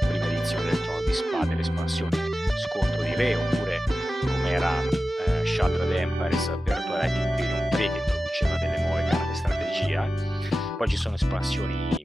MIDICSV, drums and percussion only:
0, 0, Header, 1, 2, 480
1, 0, Start_track
1, 0, Key_signature, 1, "minor"
1, 0, Tempo, 699301
1, 18, Time_signature, 4, 2, 24, 8
1, 8218, End_track
2, 0, Start_track
2, 0, Title_t, "Drums"
2, 15, Note_on_c, 9, 36, 102
2, 15, Note_on_c, 9, 42, 77
2, 83, Note_off_c, 9, 36, 0
2, 84, Note_off_c, 9, 42, 0
2, 152, Note_on_c, 9, 38, 29
2, 221, Note_off_c, 9, 38, 0
2, 255, Note_on_c, 9, 42, 60
2, 324, Note_off_c, 9, 42, 0
2, 494, Note_on_c, 9, 42, 72
2, 501, Note_on_c, 9, 38, 95
2, 563, Note_off_c, 9, 42, 0
2, 570, Note_off_c, 9, 38, 0
2, 734, Note_on_c, 9, 42, 61
2, 735, Note_on_c, 9, 36, 83
2, 803, Note_off_c, 9, 36, 0
2, 803, Note_off_c, 9, 42, 0
2, 976, Note_on_c, 9, 42, 80
2, 1045, Note_off_c, 9, 42, 0
2, 1217, Note_on_c, 9, 42, 56
2, 1286, Note_off_c, 9, 42, 0
2, 1454, Note_on_c, 9, 42, 87
2, 1461, Note_on_c, 9, 38, 104
2, 1523, Note_off_c, 9, 42, 0
2, 1530, Note_off_c, 9, 38, 0
2, 1695, Note_on_c, 9, 42, 60
2, 1696, Note_on_c, 9, 36, 84
2, 1763, Note_off_c, 9, 42, 0
2, 1764, Note_off_c, 9, 36, 0
2, 1936, Note_on_c, 9, 36, 101
2, 1937, Note_on_c, 9, 42, 81
2, 2005, Note_off_c, 9, 36, 0
2, 2006, Note_off_c, 9, 42, 0
2, 2074, Note_on_c, 9, 38, 31
2, 2142, Note_off_c, 9, 38, 0
2, 2177, Note_on_c, 9, 42, 62
2, 2246, Note_off_c, 9, 42, 0
2, 2416, Note_on_c, 9, 42, 81
2, 2423, Note_on_c, 9, 38, 112
2, 2485, Note_off_c, 9, 42, 0
2, 2492, Note_off_c, 9, 38, 0
2, 2655, Note_on_c, 9, 42, 63
2, 2657, Note_on_c, 9, 36, 80
2, 2723, Note_off_c, 9, 42, 0
2, 2726, Note_off_c, 9, 36, 0
2, 2896, Note_on_c, 9, 42, 78
2, 2964, Note_off_c, 9, 42, 0
2, 3138, Note_on_c, 9, 42, 60
2, 3207, Note_off_c, 9, 42, 0
2, 3375, Note_on_c, 9, 42, 75
2, 3382, Note_on_c, 9, 38, 104
2, 3444, Note_off_c, 9, 42, 0
2, 3451, Note_off_c, 9, 38, 0
2, 3617, Note_on_c, 9, 42, 57
2, 3619, Note_on_c, 9, 36, 87
2, 3624, Note_on_c, 9, 38, 33
2, 3686, Note_off_c, 9, 42, 0
2, 3688, Note_off_c, 9, 36, 0
2, 3693, Note_off_c, 9, 38, 0
2, 3857, Note_on_c, 9, 42, 79
2, 3860, Note_on_c, 9, 36, 110
2, 3926, Note_off_c, 9, 42, 0
2, 3928, Note_off_c, 9, 36, 0
2, 4097, Note_on_c, 9, 42, 62
2, 4166, Note_off_c, 9, 42, 0
2, 4338, Note_on_c, 9, 42, 72
2, 4345, Note_on_c, 9, 38, 94
2, 4407, Note_off_c, 9, 42, 0
2, 4414, Note_off_c, 9, 38, 0
2, 4582, Note_on_c, 9, 36, 81
2, 4583, Note_on_c, 9, 42, 58
2, 4650, Note_off_c, 9, 36, 0
2, 4652, Note_off_c, 9, 42, 0
2, 4824, Note_on_c, 9, 42, 71
2, 4893, Note_off_c, 9, 42, 0
2, 5063, Note_on_c, 9, 42, 60
2, 5131, Note_off_c, 9, 42, 0
2, 5301, Note_on_c, 9, 42, 78
2, 5308, Note_on_c, 9, 38, 107
2, 5370, Note_off_c, 9, 42, 0
2, 5377, Note_off_c, 9, 38, 0
2, 5542, Note_on_c, 9, 36, 85
2, 5543, Note_on_c, 9, 42, 63
2, 5550, Note_on_c, 9, 38, 33
2, 5610, Note_off_c, 9, 36, 0
2, 5611, Note_off_c, 9, 42, 0
2, 5618, Note_off_c, 9, 38, 0
2, 5781, Note_on_c, 9, 36, 105
2, 5781, Note_on_c, 9, 42, 79
2, 5849, Note_off_c, 9, 42, 0
2, 5850, Note_off_c, 9, 36, 0
2, 6019, Note_on_c, 9, 42, 70
2, 6088, Note_off_c, 9, 42, 0
2, 6258, Note_on_c, 9, 42, 78
2, 6265, Note_on_c, 9, 38, 112
2, 6327, Note_off_c, 9, 42, 0
2, 6333, Note_off_c, 9, 38, 0
2, 6500, Note_on_c, 9, 42, 64
2, 6501, Note_on_c, 9, 36, 87
2, 6569, Note_off_c, 9, 42, 0
2, 6570, Note_off_c, 9, 36, 0
2, 6740, Note_on_c, 9, 42, 75
2, 6808, Note_off_c, 9, 42, 0
2, 6984, Note_on_c, 9, 42, 66
2, 7052, Note_off_c, 9, 42, 0
2, 7219, Note_on_c, 9, 42, 80
2, 7226, Note_on_c, 9, 38, 93
2, 7288, Note_off_c, 9, 42, 0
2, 7295, Note_off_c, 9, 38, 0
2, 7460, Note_on_c, 9, 42, 58
2, 7461, Note_on_c, 9, 36, 79
2, 7467, Note_on_c, 9, 38, 31
2, 7529, Note_off_c, 9, 42, 0
2, 7530, Note_off_c, 9, 36, 0
2, 7536, Note_off_c, 9, 38, 0
2, 7597, Note_on_c, 9, 38, 33
2, 7666, Note_off_c, 9, 38, 0
2, 7697, Note_on_c, 9, 42, 78
2, 7700, Note_on_c, 9, 36, 99
2, 7765, Note_off_c, 9, 42, 0
2, 7769, Note_off_c, 9, 36, 0
2, 7939, Note_on_c, 9, 42, 59
2, 8008, Note_off_c, 9, 42, 0
2, 8178, Note_on_c, 9, 42, 67
2, 8185, Note_on_c, 9, 38, 99
2, 8218, Note_off_c, 9, 38, 0
2, 8218, Note_off_c, 9, 42, 0
2, 8218, End_track
0, 0, End_of_file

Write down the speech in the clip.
prima edizione del Trono di Spade l'espansione Scontro di Re, oppure come era eh, Shattered Empires per Twilight Imperium 3 che introduceva delle nuove carte strategia. Poi ci sono espansioni